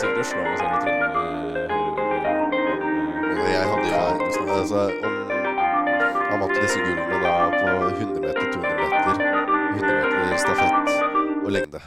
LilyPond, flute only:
\new Staff \with { instrumentName = "Flute" } { \time 3/4 \key f \dorian \tempo 4 = 108 r8. bes''16 aes''16 d'''16 r16 f'''16 d'''16 r8. | r8. g''16 f''16 bes''16 r16 c'''16 bes''16 r8. | r8. g''16 f''16 bes''16 r16 c'''16 bes''16 r8. | r8. bes''16 g''16 d'''16 r16 f'''16 d'''16 r8. |
r8. bes''16 g''16 d'''16 r16 f'''16 d'''16 r8. | r8. bes''16 g''16 d'''16 r16 ees'''16 d'''16 r8. | r8. bes''16 g''16 d'''16 r16 ees'''16 d'''16 r8. | }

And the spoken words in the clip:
sikkert til å slå meg selv i trynet når jeg hører uh, hvem uh, jeg hadde jo altså, om, Han vant jo disse gullene da på 100 meter, 200 meter, 100 meter stafett og lengde.